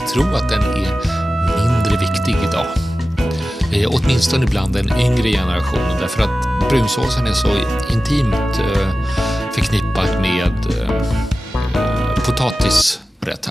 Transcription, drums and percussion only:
0.18 kick, cross-stick, closed hi-hat
0.61 kick, closed hi-hat
0.85 closed hi-hat
1.05 kick, closed hi-hat
1.48 kick, closed hi-hat
1.69 closed hi-hat
1.90 kick, cross-stick, closed hi-hat
2.33 kick, open hi-hat
2.56 closed hi-hat
2.76 kick, closed hi-hat
2.99 cross-stick
3.19 kick, closed hi-hat
3.42 closed hi-hat
3.61 kick, cross-stick, closed hi-hat
4.04 kick, open hi-hat
4.28 closed hi-hat
4.47 kick, closed hi-hat
4.90 kick, closed hi-hat
5.13 closed hi-hat
5.33 kick, cross-stick, closed hi-hat
5.76 kick, open hi-hat
5.98 closed hi-hat
6.19 kick, closed hi-hat
6.61 kick, closed hi-hat
6.83 closed hi-hat
7.03 kick, cross-stick, closed hi-hat
7.46 kick, open hi-hat
7.70 closed hi-hat
7.90 kick, closed hi-hat
8.33 kick, closed hi-hat
8.55 closed hi-hat
8.74 kick, cross-stick, closed hi-hat
9.18 kick, closed hi-hat
9.40 closed hi-hat
9.61 kick, snare
10.05 snare
10.46 kick, mid tom
10.70 snare
10.89 floor tom
11.11 floor tom
11.31 kick, crash
11.75 kick, closed hi-hat
11.96 closed hi-hat
12.16 kick, snare, closed hi-hat
12.59 kick, open hi-hat

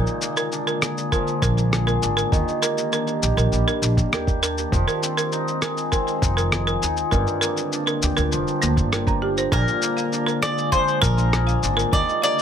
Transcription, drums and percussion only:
0.07 cabasa
0.22 cabasa
0.37 cabasa
0.52 cabasa
0.67 cabasa
0.82 cross-stick, cabasa
0.98 cabasa
1.12 kick, cabasa
1.27 cabasa
1.42 kick, cabasa
1.58 cabasa
1.73 cross-stick, cabasa
1.88 cabasa
2.03 cabasa
2.18 cabasa
2.32 kick, cabasa
2.48 cabasa
2.63 cabasa
2.78 cabasa
2.92 cabasa
3.07 cabasa
3.23 cabasa
3.38 cabasa
3.52 cabasa
3.68 cabasa
3.83 cabasa
3.97 kick, cabasa
4.13 cross-stick, cabasa
4.27 kick, cabasa
4.43 cabasa
4.58 cabasa
4.72 kick, cabasa
4.88 cabasa
5.03 cabasa
5.18 cabasa
5.32 cabasa
5.48 cabasa
5.62 cross-stick, cabasa
5.77 cabasa
5.92 kick, cabasa
6.08 cabasa
6.22 kick, cabasa
6.38 cabasa
6.52 cross-stick, cabasa
6.67 cabasa
6.83 cabasa
6.97 cabasa
7.12 kick, cabasa
7.27 cabasa
7.42 cabasa
7.57 cabasa
7.72 cabasa
7.87 cabasa
8.02 cabasa
8.17 cabasa
8.32 cabasa
8.48 cabasa
8.62 cabasa
8.77 kick, cabasa
8.93 cross-stick, cabasa
9.07 kick, cabasa
9.37 cabasa
9.52 kick, cabasa
9.68 cabasa
9.82 cabasa
9.98 cabasa
10.13 cabasa
10.28 cabasa
10.43 cross-stick, cabasa
10.58 cabasa
10.72 kick, cabasa
10.88 cabasa
11.02 kick, cabasa
11.18 cabasa
11.33 cross-stick, cabasa
11.48 cabasa
11.63 cabasa
11.79 cabasa
11.93 kick, cabasa
12.09 cabasa
12.24 cabasa

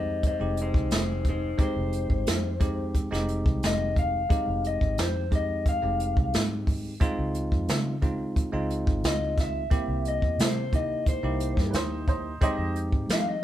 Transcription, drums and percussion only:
0.23 kick, closed hi-hat
0.57 closed hi-hat
0.74 kick
0.91 snare, closed hi-hat
1.25 kick, closed hi-hat
1.59 kick, closed hi-hat
1.93 closed hi-hat
2.10 kick
2.27 snare, closed hi-hat
2.60 kick, closed hi-hat
2.95 kick, closed hi-hat
3.13 snare
3.29 closed hi-hat
3.46 kick
3.63 snare, closed hi-hat
3.96 kick, closed hi-hat
4.30 kick, closed hi-hat
4.64 closed hi-hat
4.81 kick
4.98 snare, closed hi-hat
5.32 kick, closed hi-hat
5.66 kick, closed hi-hat
6.00 closed hi-hat
6.17 kick
6.34 snare, closed hi-hat
6.67 kick, open hi-hat
7.01 kick, closed hi-hat
7.34 closed hi-hat
7.52 kick
7.68 snare, closed hi-hat
8.02 kick, closed hi-hat
8.36 kick, closed hi-hat
8.70 closed hi-hat
8.87 kick
9.04 snare, closed hi-hat
9.38 kick, snare, closed hi-hat
9.71 kick, closed hi-hat
10.05 closed hi-hat
10.22 kick
10.39 snare, closed hi-hat
10.73 kick, closed hi-hat
11.06 kick, closed hi-hat
11.40 closed hi-hat
11.57 kick, snare
11.73 snare, closed hi-hat
12.08 kick, closed hi-hat
12.42 kick, closed hi-hat
12.76 closed hi-hat
12.92 kick
13.09 snare, closed hi-hat

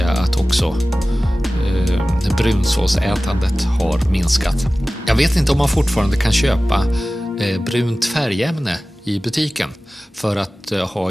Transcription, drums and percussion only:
0.16 closed hi-hat
0.37 closed hi-hat
0.50 closed hi-hat
0.59 kick, closed hi-hat
0.80 closed hi-hat
0.92 closed hi-hat
1.02 closed hi-hat
1.23 kick
1.44 snare, closed hi-hat
1.87 closed hi-hat
2.09 kick, closed hi-hat
2.21 closed hi-hat
2.30 kick, closed hi-hat
2.52 closed hi-hat
2.64 closed hi-hat
2.73 closed hi-hat
2.94 kick
3.16 snare, closed hi-hat
3.59 closed hi-hat
3.80 closed hi-hat
3.92 closed hi-hat
4.01 kick, closed hi-hat
4.23 closed hi-hat
4.35 closed hi-hat
4.44 closed hi-hat
4.66 kick
4.87 snare, closed hi-hat
5.30 closed hi-hat
5.51 kick, closed hi-hat
5.64 closed hi-hat
5.73 kick, crash

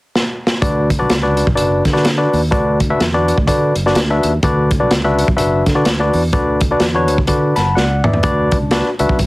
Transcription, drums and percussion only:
0.15 snare
0.47 snare
0.62 kick, closed hi-hat
0.90 kick, closed hi-hat
1.10 snare, closed hi-hat
1.37 closed hi-hat
1.47 kick
1.57 closed hi-hat
1.85 kick, snare, closed hi-hat
1.96 snare
2.05 snare, closed hi-hat
2.33 open hi-hat
2.52 kick, closed hi-hat
2.80 kick, closed hi-hat
3.00 snare, closed hi-hat
3.28 closed hi-hat
3.38 kick
3.48 kick, closed hi-hat
3.76 closed hi-hat
3.87 snare
3.95 snare, closed hi-hat
4.23 closed hi-hat
4.43 kick, closed hi-hat
4.71 kick, closed hi-hat
4.91 snare, closed hi-hat
5.19 closed hi-hat
5.28 kick
5.38 closed hi-hat
5.66 kick, snare, closed hi-hat
5.85 snare, closed hi-hat
6.13 open hi-hat
6.33 kick, closed hi-hat
6.61 kick, closed hi-hat
6.80 snare, closed hi-hat
7.08 closed hi-hat
7.18 kick
7.27 kick, closed hi-hat
7.56 snare, closed hi-hat
7.77 snare
8.04 mid tom
8.13 floor tom
8.23 kick, closed hi-hat
8.51 kick, closed hi-hat
8.71 snare, closed hi-hat
8.99 closed hi-hat
9.09 kick
9.19 kick, closed hi-hat

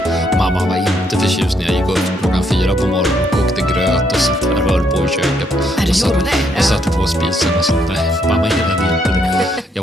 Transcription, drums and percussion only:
0.05 closed hi-hat
0.32 kick, closed hi-hat
0.60 closed hi-hat
0.87 snare, clap, closed hi-hat
1.14 open hi-hat
1.41 kick, closed hi-hat
1.68 kick, closed hi-hat
1.96 snare, clap, closed hi-hat
2.23 kick, closed hi-hat
2.51 kick, closed hi-hat
2.78 closed hi-hat
3.05 snare, clap, closed hi-hat
3.32 kick, open hi-hat
3.60 closed hi-hat
3.87 closed hi-hat
4.14 snare, clap, closed hi-hat
4.41 closed hi-hat
4.69 kick, closed hi-hat
4.96 closed hi-hat
5.23 snare, clap, closed hi-hat
5.51 closed hi-hat
5.78 kick, closed hi-hat
6.05 kick, closed hi-hat
6.32 snare, clap, closed hi-hat
6.60 kick, open hi-hat
6.87 kick, closed hi-hat
7.14 closed hi-hat
7.41 snare, clap, closed hi-hat
7.69 kick, open hi-hat
7.96 closed hi-hat
8.23 closed hi-hat
8.50 snare, clap, closed hi-hat
8.78 closed hi-hat
9.05 kick, closed hi-hat
9.33 closed hi-hat

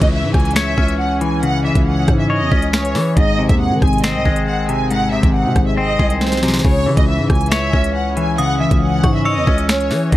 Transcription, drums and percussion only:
0.01 kick, closed hi-hat
0.34 kick, cross-stick, closed hi-hat
0.40 closed hi-hat
0.45 closed hi-hat
0.51 closed hi-hat
0.56 finger snap, snare, closed hi-hat
0.78 kick
0.88 closed hi-hat
1.21 closed hi-hat
1.43 closed hi-hat
1.75 kick, closed hi-hat
2.08 kick, cross-stick, closed hi-hat
2.52 kick
2.62 closed hi-hat
2.73 finger snap, snare
2.85 closed hi-hat
2.95 snare, open hi-hat
3.17 kick, closed hi-hat
3.49 kick, closed hi-hat
3.82 kick, cross-stick, closed hi-hat
3.87 closed hi-hat
3.93 closed hi-hat
3.98 closed hi-hat
4.04 finger snap, snare, closed hi-hat
4.25 kick
4.36 closed hi-hat
4.69 closed hi-hat
4.91 closed hi-hat
5.23 kick, closed hi-hat
5.56 kick, cross-stick, closed hi-hat
5.99 kick
6.10 closed hi-hat
6.21 snare
6.27 snare
6.32 snare, closed hi-hat
6.37 snare
6.43 snare, closed hi-hat
6.48 snare
6.54 snare
6.59 snare
6.65 kick, crash
6.97 kick, closed hi-hat
7.30 kick, cross-stick, closed hi-hat
7.35 closed hi-hat
7.41 closed hi-hat
7.46 closed hi-hat
7.51 finger snap, snare, closed hi-hat
7.73 kick
7.84 closed hi-hat
8.17 closed hi-hat
8.38 closed hi-hat
8.71 kick, closed hi-hat
9.04 kick, cross-stick, closed hi-hat
9.47 kick
9.58 closed hi-hat
9.69 finger snap, snare
9.80 closed hi-hat
9.91 snare, open hi-hat
10.12 kick, closed hi-hat

